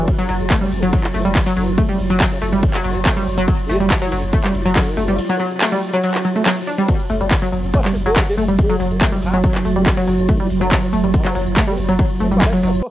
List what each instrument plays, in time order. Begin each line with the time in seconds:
Already playing: synth drone F#3
0.08 kick, closed hi-hat, ride
0.19 synth arpeggio sound F#3, closed hi-hat
0.29 sub bass F#1, synth arpeggio sound F#3, open hi-hat
0.40 sub bass F#1, closed hi-hat
0.50 synth arpeggio sound A3, kick, clap, closed hi-hat, ride
0.61 synth arpeggio sound G3, closed hi-hat
0.71 sub bass F#1, open hi-hat
0.82 sub bass F#1, synth arpeggio sound F#3, closed hi-hat
0.93 synth arpeggio sound F#3, kick, closed hi-hat, ride
1.04 clap, closed hi-hat
1.14 sub bass F#1, synth arpeggio sound A3, open hi-hat
1.25 sub bass F#1, synth arpeggio sound G3, closed hi-hat
1.35 kick, clap, closed hi-hat, ride
1.46 synth arpeggio sound F#3, closed hi-hat
1.57 sub bass F#1, synth arpeggio sound F#3, open hi-hat
1.68 sub bass F#1, closed hi-hat
1.78 synth arpeggio sound A3, kick, closed hi-hat, ride
1.89 synth arpeggio sound G3, closed hi-hat
1.99 sub bass F#1, open hi-hat
2.10 sub bass F#1, synth arpeggio sound F#3, closed hi-hat
2.20 synth arpeggio sound F#3, kick, clap, closed hi-hat, ride
2.31 closed hi-hat
2.42 sub bass F#1, synth arpeggio sound A3, open hi-hat
2.53 sub bass F#1, synth arpeggio sound G3, closed hi-hat
2.63 kick, closed hi-hat, ride
2.74 synth arpeggio sound F#3, clap, closed hi-hat
2.84 sub bass F#1, synth arpeggio sound F#3, open hi-hat
2.95 sub bass F#1, closed hi-hat
3.05 synth arpeggio sound A3, kick, clap, closed hi-hat, ride
3.16 synth arpeggio sound G3, closed hi-hat
3.27 sub bass F#1, open hi-hat
3.38 sub bass F#1, synth arpeggio sound F#3, closed hi-hat
3.48 synth arpeggio sound F#3, kick, closed hi-hat, ride
3.59 closed hi-hat
3.69 sub bass F#1, synth arpeggio sound A3, open hi-hat
3.80 sub bass F#1, synth arpeggio sound G3, closed hi-hat
3.90 kick, clap, closed hi-hat, ride
4.01 synth arpeggio sound F#3, closed hi-hat
4.12 sub bass F#1, synth arpeggio sound F#3, open hi-hat
4.23 sub bass F#1, closed hi-hat
4.33 synth arpeggio sound A3, kick, closed hi-hat, ride
4.44 synth arpeggio sound G3, clap, closed hi-hat
4.54 sub bass F#1, open hi-hat
4.65 sub bass F#1, synth arpeggio sound F#3, closed hi-hat
4.76 synth arpeggio sound F#3, kick, clap, closed hi-hat, ride
4.87 closed hi-hat
4.97 sub bass F#1, synth arpeggio sound A3, open hi-hat
5.08 sub bass F#1, synth arpeggio sound G3, closed hi-hat
5.18 closed hi-hat, ride
5.29 synth arpeggio sound F#3, closed hi-hat
5.40 synth arpeggio sound F#3, open hi-hat
5.51 closed hi-hat
5.61 synth arpeggio sound A3, clap, closed hi-hat, ride
5.72 synth arpeggio sound G3, closed hi-hat
5.82 open hi-hat
5.93 synth arpeggio sound F#3, closed hi-hat
6.03 synth arpeggio sound F#3, closed hi-hat, ride
6.14 clap, closed hi-hat
6.25 synth arpeggio sound F#3, open hi-hat
6.36 synth arpeggio sound A3, closed hi-hat
6.46 synth arpeggio sound F#3, clap, closed hi-hat, ride
6.57 closed hi-hat
6.67 synth arpeggio sound D4, open hi-hat
6.78 synth arpeggio sound G3, closed hi-hat
6.88 synth drone F#3, synth arpeggio sound F#3, kick, closed hi-hat, ride
6.99 closed hi-hat
7.10 sub bass F#1, synth arpeggio sound A3, open hi-hat
7.21 sub bass F#1, synth arpeggio sound G3, closed hi-hat
7.31 kick, clap, closed hi-hat, ride
7.42 synth arpeggio sound F#3, closed hi-hat
7.52 sub bass F#1, synth arpeggio sound F#3, open hi-hat
7.63 sub bass F#1, closed hi-hat
7.74 synth arpeggio sound A3, kick, closed hi-hat, ride
7.85 synth arpeggio sound G3, clap, closed hi-hat
7.95 sub bass F#1, open hi-hat
8.06 sub bass F#1, synth arpeggio sound F#3, closed hi-hat
8.16 synth arpeggio sound F#3, kick, clap, closed hi-hat, ride
8.27 closed hi-hat
8.37 sub bass F#1, synth arpeggio sound A3, open hi-hat
8.48 sub bass F#1, synth arpeggio sound G3, closed hi-hat
8.59 kick, closed hi-hat, ride
8.70 synth arpeggio sound F#3, closed hi-hat
8.80 sub bass F#1, synth arpeggio sound F#3, open hi-hat
8.91 sub bass F#1, closed hi-hat
9.01 synth arpeggio sound A3, kick, clap, closed hi-hat, ride
9.12 synth arpeggio sound G3, closed hi-hat
9.23 sub bass F#1, open hi-hat
9.34 sub bass F#1, synth arpeggio sound F#3, closed hi-hat
9.44 synth arpeggio sound F#3, kick, closed hi-hat, ride
9.55 clap, closed hi-hat
9.65 sub bass F#1, synth arpeggio sound A3, open hi-hat
9.76 sub bass F#1, synth arpeggio sound G3, closed hi-hat
9.86 kick, clap, closed hi-hat, ride
9.97 synth arpeggio sound F#3, closed hi-hat
10.08 sub bass F#1, synth arpeggio sound F#3, open hi-hat
10.19 sub bass F#1, closed hi-hat
10.29 synth arpeggio sound A3, kick, closed hi-hat, ride
10.40 synth arpeggio sound G3, closed hi-hat
10.50 sub bass F#1, open hi-hat
10.61 sub bass F#1, synth arpeggio sound F#3, closed hi-hat
10.72 synth arpeggio sound F#3, kick, clap, closed hi-hat, ride
10.83 closed hi-hat
10.93 sub bass F#1, synth arpeggio sound A3, open hi-hat
11.04 sub bass F#1, synth arpeggio sound G3, closed hi-hat
11.14 kick, closed hi-hat, ride
11.25 synth arpeggio sound F#3, clap, closed hi-hat
11.35 sub bass F#1, synth arpeggio sound F#3, open hi-hat
11.46 sub bass F#1, closed hi-hat
11.57 synth arpeggio sound A3, kick, clap, closed hi-hat, ride
11.68 synth arpeggio sound G3, closed hi-hat
11.78 sub bass F#1, open hi-hat
11.89 sub bass F#1, synth arpeggio sound F#3, closed hi-hat
11.99 synth arpeggio sound F#3, kick, closed hi-hat, ride
12.10 closed hi-hat
12.20 sub bass F#1, synth arpeggio sound A3, open hi-hat
12.31 sub bass F#1, synth arpeggio sound G3, closed hi-hat
12.42 kick, clap, closed hi-hat, ride
12.53 synth arpeggio sound F#3, closed hi-hat
12.63 sub bass F#1, synth arpeggio sound F#3, open hi-hat
12.74 sub bass F#1, closed hi-hat